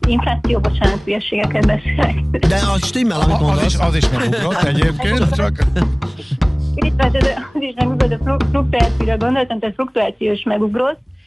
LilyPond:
<<
  \new Staff \with { instrumentName = "Fingered electric bass" } { \clef bass \time 4/4 \tempo 4 = 75 d,8 c,8 r8. d8 d,8. c,8 r8 | d,8 c,8 r8. d8 d,8. c,8 r8 | d,8 c,8 r8. d8 d,8. c,8 r8 | }
  \new DrumStaff \with { instrumentName = "Drums" } \drummode { \time 4/4 <bd tomfh>8 toml16 tomfh16 <bd sn>8. tomfh16 <bd toml>8 <tomfh toml>8 <bd sn>16 toml16 tomfh8 | <bd tomfh>8 toml16 tomfh16 <bd sn>8. tomfh16 <bd toml>8 tomfh8 bd16 toml16 tomfh8 | <bd tomfh>8 toml16 tomfh16 <bd sn>8. tomfh16 <bd toml>8 <tomfh toml>8 <bd sn>16 toml16 tomfh8 | }
>>